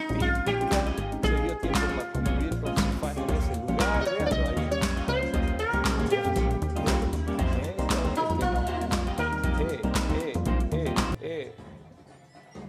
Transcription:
Already playing: D#4
0.09 A#1 G#3 C4 C#4 F4, muted clean electric guitar stroke, closed hi-hat
0.20 G#1 F4, kick, closed hi-hat
0.35 muted clean electric guitar stroke, closed hi-hat
0.46 A#1 C#4 F4 G4 G#4 C#5, closed hi-hat
0.60 G#3 C4 C#4 F4, muted clean electric guitar stroke, closed hi-hat
0.72 C#2, muted clean electric guitar stroke, kick, snare, clap, closed hi-hat
0.86 C#4 F4 G#4 D#5, closed hi-hat
0.97 G#1 C#4 F4 G#4 D#5, closed hi-hat
1.12 G#3 C4 C#4 D#4, muted clean electric guitar stroke, closed hi-hat
1.22 A#1 C#4 F4 G#4 D#5, kick, closed hi-hat
1.37 closed hi-hat
1.49 muted clean electric guitar stroke, closed hi-hat
1.63 G#1 G#3 C4 C#4 F4 G#4 C#5, closed hi-hat
1.69 G4
1.74 F4, muted clean electric guitar stroke, kick, snare, clap, closed hi-hat
1.88 A#1 C#4 F4 G#4 C#5, closed hi-hat
2.00 muted clean electric guitar stroke, closed hi-hat
2.14 C#2 G#3 C4 C#4 F4, muted clean electric guitar stroke, closed hi-hat
2.25 F1 C#4 F4 G#4 C#5, kick, closed hi-hat
2.39 muted clean electric guitar stroke, closed hi-hat
2.51 A#1, muted clean electric guitar stroke, closed hi-hat
2.65 G#3 C4 C#4 F4 G#4 D#5, closed hi-hat
2.76 G#1 C#4 F4 G#4 C#5, kick, snare, clap, closed hi-hat
2.91 muted clean electric guitar stroke, closed hi-hat
3.02 C#2, muted clean electric guitar stroke, open hi-hat
3.16 G#3 C4 C#4 F4 G4 G#4 C#5, closed hi-hat
3.28 D#2 A#3 F4 G4 C#5, kick, closed hi-hat
3.43 closed hi-hat
3.54 muted clean electric guitar stroke, closed hi-hat
3.68 A#1 G3 A#3 C#4 F4 G4 C#5, closed hi-hat
3.79 A#4, muted clean electric guitar stroke, kick, snare, clap, closed hi-hat
3.93 C#2 A#3 F4 G4 C#5, closed hi-hat
4.01 D#5, muted clean electric guitar stroke
4.06 C#5, closed hi-hat
4.19 D#2 G3 A#3 C#4 D#4, muted clean electric guitar stroke, closed hi-hat
4.26 D5
4.31 C#2 D#5, kick, closed hi-hat
4.45 muted clean electric guitar stroke, closed hi-hat
4.56 D#2 A#3 F4 G4 C#5, closed hi-hat
4.71 G3 A#3 C#4 G4 C#5, muted clean electric guitar stroke, closed hi-hat
4.82 F2, muted clean electric guitar stroke, kick, snare, clap, closed hi-hat
4.96 A#3 F4 G4 D#5, closed hi-hat
5.07 C#2 A#3 F4 G4 C5 D#5, closed hi-hat
5.22 G3 A#3 C#4 F4, muted clean electric guitar stroke, closed hi-hat
5.33 D#2 A#3 F4 G4 D#5, kick, closed hi-hat
5.48 closed hi-hat
5.59 A#4, muted clean electric guitar stroke, closed hi-hat
5.73 C#2 G3 A#3 C#4 F4 G4 C#5, closed hi-hat
5.85 kick, snare, clap, closed hi-hat
5.98 D#2 A#3 F4 G4 C#5, closed hi-hat
6.10 G4, muted clean electric guitar stroke, closed hi-hat
6.25 F2 G3 A#3 C#4 G4, muted clean electric guitar stroke, closed hi-hat
6.36 A#1 A#3 F4 G4 C#5, kick, closed hi-hat
6.50 muted clean electric guitar stroke, closed hi-hat
6.61 D#2, muted clean electric guitar stroke, closed hi-hat
6.76 G3 A#3 C#4 F4 G4 D#5, closed hi-hat
6.87 C#2 A#3 F4 G4 C#5, kick, snare, clap, closed hi-hat
7.01 muted clean electric guitar stroke, closed hi-hat
7.13 D#2, muted clean electric guitar stroke, closed hi-hat
7.27 G3 A#3 C#4 F4 G4 C#5, closed hi-hat
7.38 F2 A#3 D#4 G4 C5, kick, closed hi-hat
7.53 closed hi-hat
7.64 muted clean electric guitar stroke, closed hi-hat
7.78 C2 G3 A#3 C4 D#4 G4 C5, closed hi-hat
7.90 kick, snare, clap, closed hi-hat
8.04 D#2 A#3 D#4 G4 C5, closed hi-hat
8.15 D#4, muted clean electric guitar stroke, closed hi-hat
8.30 F2 G3 A#3 C4 F4, muted clean electric guitar stroke, closed hi-hat
8.41 C2 F4, kick, closed hi-hat
8.55 muted clean electric guitar stroke, closed hi-hat
8.66 D#2 A#3 D#4 G4 C5, closed hi-hat
8.81 G3 A#3 C4 F4, muted clean electric guitar stroke, closed hi-hat
8.92 F2, muted clean electric guitar stroke, kick, snare, clap, closed hi-hat
9.06 A#3 D#4 G4 D#5, closed hi-hat
9.17 D#2 A#3 D#4 G4 A#4 D#5, closed hi-hat
9.32 G3 A#3 C4 D#4, muted clean electric guitar stroke, closed hi-hat
9.43 F2 A#3 D#4 G4 D#5, kick, closed hi-hat
9.58 closed hi-hat
9.69 muted clean electric guitar stroke, closed hi-hat
9.83 C2 G3 A#3 C4 D#4 G4 C5, closed hi-hat
9.95 muted clean electric guitar stroke, kick, snare, clap, closed hi-hat
10.09 D#2 A#3 D#4 G4 C5, closed hi-hat
10.20 muted clean electric guitar stroke, closed hi-hat
10.34 F2 G3 A#3 C4 F4, muted clean electric guitar stroke, closed hi-hat
10.46 A#1 A#3 D#4 G4 C5, kick, closed hi-hat
10.60 muted clean electric guitar stroke, closed hi-hat
10.72 D#2, muted clean electric guitar stroke, closed hi-hat
10.85 G3 A#3 C4 D#4 F4 G4 D#5, closed hi-hat
10.97 C2 A#3 D#4 G4 C5, kick, snare, clap, closed hi-hat
11.11 muted clean electric guitar stroke

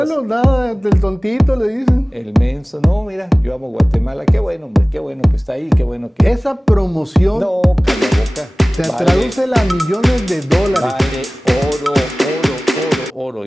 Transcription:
0.44 kick
0.92 kick
1.40 kick
1.88 kick
2.36 kick
2.84 kick
3.32 kick
3.80 kick
3.94 kick
4.28 kick
4.76 kick
5.24 kick
5.72 kick
6.20 kick
6.68 kick
7.16 kick
7.64 kick
7.78 kick
7.88 snare
8.02 snare
8.12 kick, snare, closed hi-hat
8.26 closed hi-hat
8.36 open hi-hat
8.60 kick, snare, closed hi-hat
8.74 closed hi-hat
8.84 open hi-hat
8.98 closed hi-hat
9.08 kick, snare, closed hi-hat
9.22 closed hi-hat
9.32 open hi-hat
9.56 kick, snare, closed hi-hat
9.70 closed hi-hat, high woodblock
9.80 open hi-hat, high woodblock
9.94 closed hi-hat
10.04 kick, snare, closed hi-hat
10.18 closed hi-hat
10.28 open hi-hat
10.42 closed hi-hat
10.52 kick, snare, closed hi-hat
10.66 closed hi-hat
10.76 open hi-hat, high woodblock
10.90 closed hi-hat
11.00 kick, snare, closed hi-hat
11.14 closed hi-hat
11.24 open hi-hat
11.48 kick, snare, closed hi-hat
11.62 kick, closed hi-hat
11.72 open hi-hat
11.86 closed hi-hat, high woodblock
11.96 kick, snare, closed hi-hat
12.10 closed hi-hat
12.20 snare, open hi-hat
12.44 kick, snare, closed hi-hat
12.58 closed hi-hat
12.68 snare, open hi-hat
12.82 closed hi-hat
12.92 kick, snare, closed hi-hat
13.06 closed hi-hat

